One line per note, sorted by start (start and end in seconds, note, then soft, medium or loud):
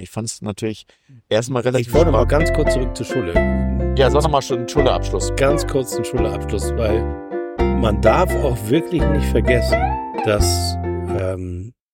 1.93 2.86 F1 medium
1.93 2.39 C4 medium
1.93 2.39 F4 medium
1.93 2.39 A4 medium
1.93 2.38 C5 medium
1.93 2.08 F5 medium
2.39 2.64 C4 soft
2.39 2.64 F4 soft
2.39 2.65 C5 soft
2.39 2.66 E5 medium
2.65 3.10 C4 medium
2.65 3.09 F4 medium
2.65 3.10 A4 soft
2.65 3.08 C5 medium
2.65 2.85 D#5 medium
2.85 3.11 D5 medium
3.09 3.34 C4 soft
3.09 3.35 F4 soft
3.09 3.35 C5 soft
3.09 3.35 C5 medium
3.35 4.27 C2 medium
3.35 3.80 C4 medium
3.35 3.79 F4 medium
3.35 3.80 A4 medium
3.35 3.78 C5 medium
3.35 4.78 E5 medium
3.80 4.04 C4 soft
3.80 4.05 F4 soft
3.80 4.05 C5 soft
4.05 4.50 C4 medium
4.05 4.50 F4 medium
4.05 4.50 A4 medium
4.05 4.48 C5 medium
4.50 4.75 C4 soft
4.50 4.75 F4 medium
4.50 4.76 C5 soft
4.75 5.69 G1 medium
4.75 5.21 D4 medium
4.75 5.21 F4 medium
4.75 5.21 G4 medium
4.75 5.19 B4 medium
4.75 5.50 D5 medium
5.21 5.46 D4 soft
5.21 5.47 F4 soft
5.21 5.47 B4 medium
5.46 5.92 D4 medium
5.46 5.91 F4 medium
5.46 5.92 G4 medium
5.46 5.90 B4 medium
5.50 7.30 B4 medium
5.92 6.16 D4 soft
5.92 6.16 F4 soft
5.92 6.17 B4 medium
6.16 7.09 D2 medium
6.16 6.62 D4 medium
6.16 6.62 F4 medium
6.16 6.62 G4 medium
6.16 6.60 B4 medium
6.61 6.87 D4 soft
6.61 6.88 F4 soft
6.61 6.88 B4 medium
6.87 7.32 D4 medium
6.87 7.31 F4 medium
6.87 7.32 G4 medium
6.87 7.30 B4 medium
7.31 7.58 D4 soft
7.31 7.58 F4 medium
7.31 7.57 B4 soft
7.58 8.50 C2 medium
7.58 8.03 C4 medium
7.58 8.03 F4 medium
7.58 8.03 G4 medium
7.58 8.02 A#4 medium
7.58 7.72 F5 medium
8.03 8.28 C4 soft
8.03 8.29 F4 soft
8.03 8.29 A#4 medium
8.03 8.29 E5 medium
8.28 8.74 C4 medium
8.28 8.74 F4 medium
8.28 8.73 G4 medium
8.28 8.72 A#4 medium
8.28 9.01 D5 medium
8.74 8.98 C4 soft
8.74 8.99 F4 soft
8.74 8.98 A#4 soft
8.98 9.91 C2 medium
8.98 9.44 C4 medium
8.98 9.44 E4 medium
8.98 9.43 G4 medium
8.98 9.43 A#4 medium
8.98 9.19 C#5 medium
9.19 9.46 C5 medium
9.45 9.67 C4 soft
9.45 9.69 E4 soft
9.45 9.69 A#4 soft
9.45 9.72 E5 medium
9.68 10.14 C4 medium
9.68 10.13 E4 medium
9.68 10.13 G4 medium
9.68 10.13 A#4 medium
9.72 10.17 A5 medium
10.14 10.38 C4 soft
10.14 10.39 E4 soft
10.14 10.39 A#4 medium
10.18 10.24 G5 medium
10.38 11.19 F2 medium
10.38 10.84 C4 medium
10.38 10.83 F4 medium
10.38 10.84 G4 medium
10.38 10.82 A4 medium
10.42 11.19 F5 medium
10.84 11.08 C4 soft
10.84 11.08 F4 soft
10.84 11.08 A4 medium
11.07 11.19 C4 medium
11.07 11.19 F4 medium
11.07 11.19 G4 soft
11.07 11.19 A4 medium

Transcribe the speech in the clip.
Ich fand es natürlich erstmal relativ Ich wollte mal ganz kurz zurück zur Schule. Ja, sag noch mal schon Schulabschluss. ganz kurz einen Schuleabschluss, weil man darf auch wirklich nicht vergessen, dass ähm,